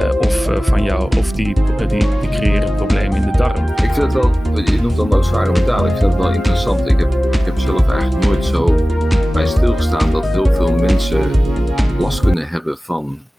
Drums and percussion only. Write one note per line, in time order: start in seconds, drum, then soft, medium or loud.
0.01 closed hi-hat medium
0.12 closed hi-hat medium
0.23 kick loud
0.23 snare loud
0.23 closed hi-hat medium
0.34 closed hi-hat medium
0.46 closed hi-hat medium
0.57 closed hi-hat medium
0.67 kick loud
0.67 closed hi-hat medium
0.78 closed hi-hat soft
0.90 closed hi-hat medium
1.01 closed hi-hat medium
1.12 kick loud
1.12 snare loud
1.12 closed hi-hat medium
1.23 closed hi-hat medium
1.34 closed hi-hat medium
1.45 closed hi-hat medium
1.56 kick loud
1.56 closed hi-hat medium
1.67 closed hi-hat medium
1.79 closed hi-hat medium
1.90 closed hi-hat medium
2.01 kick loud
2.01 snare loud
2.01 closed hi-hat medium
2.12 closed hi-hat medium
2.23 closed hi-hat medium
2.34 closed hi-hat medium
2.45 kick loud
2.45 closed hi-hat medium
2.56 closed hi-hat medium
2.67 closed hi-hat medium
2.79 closed hi-hat medium
2.90 kick loud
2.90 snare loud
2.90 closed hi-hat medium
3.01 closed hi-hat medium
3.12 open hi-hat medium
3.23 closed hi-hat medium
3.34 kick loud
3.34 closed hi-hat medium
3.45 closed hi-hat medium
3.56 closed hi-hat medium
3.68 closed hi-hat medium
3.79 kick loud
3.79 snare loud
3.79 clap loud
3.79 closed hi-hat medium
3.90 closed hi-hat medium
4.01 closed hi-hat medium
4.12 closed hi-hat medium
4.23 kick loud
4.23 closed hi-hat medium
4.34 closed hi-hat medium
4.45 closed hi-hat medium
4.56 closed hi-hat medium
4.67 kick loud
4.67 snare loud
4.67 clap medium
4.67 closed hi-hat medium
4.78 closed hi-hat medium
4.90 open hi-hat medium
5.01 closed hi-hat medium
5.12 kick loud
5.12 closed hi-hat medium
5.23 closed hi-hat medium
5.34 closed hi-hat medium
5.46 closed hi-hat medium
5.56 kick loud
5.56 snare loud
5.56 clap loud
5.56 closed hi-hat medium
5.67 closed hi-hat medium
5.79 closed hi-hat medium
5.90 closed hi-hat medium
6.01 kick loud
6.01 closed hi-hat medium
6.12 closed hi-hat medium
6.23 closed hi-hat medium
6.34 closed hi-hat medium
6.45 kick loud
6.45 snare loud
6.45 clap loud
6.45 closed hi-hat medium
6.56 closed hi-hat medium
6.68 open hi-hat medium
6.79 closed hi-hat medium
6.90 kick loud
6.90 closed hi-hat medium
7.01 closed hi-hat medium
7.12 closed hi-hat medium
7.23 closed hi-hat medium
7.34 kick loud
7.34 snare loud
7.34 clap medium
7.34 closed hi-hat medium
7.45 closed hi-hat medium
7.57 closed hi-hat medium
7.68 closed hi-hat medium
7.79 kick loud
7.79 closed hi-hat medium
7.90 closed hi-hat soft
8.01 closed hi-hat medium
8.12 closed hi-hat medium
8.23 kick loud
8.23 snare loud
8.23 clap loud
8.23 closed hi-hat medium
8.34 closed hi-hat medium
8.45 open hi-hat medium
8.56 closed hi-hat medium
8.68 kick loud
8.68 closed hi-hat medium
8.78 closed hi-hat medium
8.90 closed hi-hat medium
9.01 closed hi-hat medium
9.12 kick loud
9.12 snare loud
9.12 clap loud
9.12 closed hi-hat medium
9.23 closed hi-hat medium
9.34 closed hi-hat medium
9.45 closed hi-hat medium
9.56 kick loud
9.56 closed hi-hat medium
9.67 closed hi-hat medium
9.78 closed hi-hat medium
9.90 closed hi-hat medium
10.01 kick loud
10.01 snare loud
10.01 clap loud
10.01 closed hi-hat medium
10.12 closed hi-hat medium
10.23 open hi-hat medium
10.34 closed hi-hat medium
10.45 kick loud
10.45 closed hi-hat medium
10.56 closed hi-hat medium
10.67 closed hi-hat medium
10.79 closed hi-hat medium
10.90 kick loud
10.90 snare loud
10.90 clap loud
10.90 closed hi-hat medium
11.01 closed hi-hat medium
11.12 closed hi-hat medium
11.23 closed hi-hat medium
11.34 kick loud
11.34 closed hi-hat medium
11.45 closed hi-hat medium
11.56 closed hi-hat medium
11.67 closed hi-hat medium
11.79 kick loud
11.79 snare loud
11.79 clap loud
11.79 closed hi-hat medium
11.89 closed hi-hat medium
12.01 open hi-hat medium
12.12 closed hi-hat medium
12.23 kick loud
12.23 closed hi-hat medium